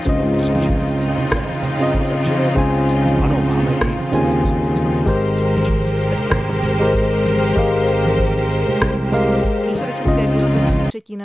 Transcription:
Already playing: C#3 C4 D#4 F4
0.05 C#2 C#3 C4 F4 D#5, kick, cabasa
0.25 cabasa
0.39 cabasa
0.55 high conga, cabasa
0.69 kick, cabasa
0.88 cabasa
1.01 cabasa
1.18 low conga, cabasa
1.31 kick, cross-stick, low conga, cabasa
1.50 high conga, cabasa
1.63 low conga, cabasa
1.79 C#3 C4 F4 D#5, cabasa
1.94 kick, cabasa
2.13 cabasa
2.26 high conga, cabasa
2.44 cabasa
2.55 C#2 C#3 C4 F4 G#5, kick, cabasa
2.75 cabasa
2.88 cabasa
3.05 high conga, cabasa
3.19 kick, cabasa
3.38 cabasa
3.51 cabasa
3.68 low conga, cabasa
3.81 kick, cross-stick, low conga, cabasa
3.99 high conga, cabasa
4.11 D#2 C#3 C4 F4 G#5, low conga, cabasa
4.31 cabasa
4.44 kick, cabasa
4.62 cabasa
4.76 high conga, cabasa
4.93 cabasa
5.05 G#1 G#3 G4 A#4 C5, kick, cabasa
5.24 cabasa
5.38 cabasa
5.56 high conga, cabasa
5.69 kick, cabasa
5.87 muted conga, cabasa
6.01 cabasa
6.18 low conga, cabasa
6.32 G#1, kick, cross-stick, low conga, cabasa
6.50 high conga, cabasa
6.63 low conga, cabasa
6.79 G#3 G4 A#4 C5, muted conga, cabasa
6.94 kick, cabasa
7.12 cabasa
7.25 high conga, cabasa
7.44 cabasa
7.55 G#1 G#3 G4 A#4 F5, kick, cabasa
7.75 cabasa
7.88 cabasa
8.05 muted conga, high conga, cabasa
8.19 kick, cabasa
8.37 muted conga, cabasa
8.51 cabasa
8.69 low conga, cabasa
8.81 C2, kick, cross-stick, low conga, cabasa
8.99 high conga, cabasa
9.12 G#3 G4 A#4 F5, low conga, cabasa
9.31 cabasa
9.44 kick, cabasa
9.63 cabasa
9.75 C#3 C4 D#4 F4, muted conga, high conga, cabasa
9.94 cabasa
10.05 C#2 C#3 C4 F4 D#5, kick, cabasa
10.25 cabasa
10.39 cabasa
10.56 high conga, cabasa
10.69 kick, cabasa
10.87 muted conga

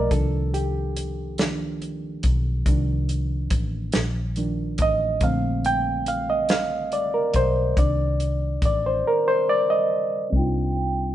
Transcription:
Already playing: F3 A3 A#3 A#4 D5 D#5 F5 G5
0.11 C2 D#3 F3 A#3 D4 A4, kick, closed hi-hat
0.54 G4, closed hi-hat
0.96 closed hi-hat
1.38 D#3 F3 A#3 D4, snare, closed hi-hat
1.82 closed hi-hat
2.23 B1, kick, closed hi-hat
2.66 C2 D#3 F3 A#3 D4, kick, closed hi-hat
3.09 closed hi-hat
3.50 A1, kick, closed hi-hat
3.92 A#1, snare, closed hi-hat
4.36 D#3 F3 A#3 D4, closed hi-hat
4.78 A1, kick, closed hi-hat
4.82 D#5
5.21 A#1 D3 A3 C4 F5, kick, closed hi-hat
5.65 G5, closed hi-hat
6.06 F5, closed hi-hat
6.30 D#5
6.49 F5, snare, closed hi-hat
6.92 D5, closed hi-hat
7.14 A#4
7.34 B1 C5, kick, closed hi-hat
7.77 C2 D#3 A#3 D4 D5, kick, closed hi-hat
8.20 closed hi-hat
8.62 A1 D5, kick, closed hi-hat
8.86 C5
9.07 A#4
9.28 C5
9.49 D5
9.70 D#5
10.30 C2 G3 A#3 C4, kick, closed hi-hat
10.35 D4 D#4 F4 G5
10.76 closed hi-hat

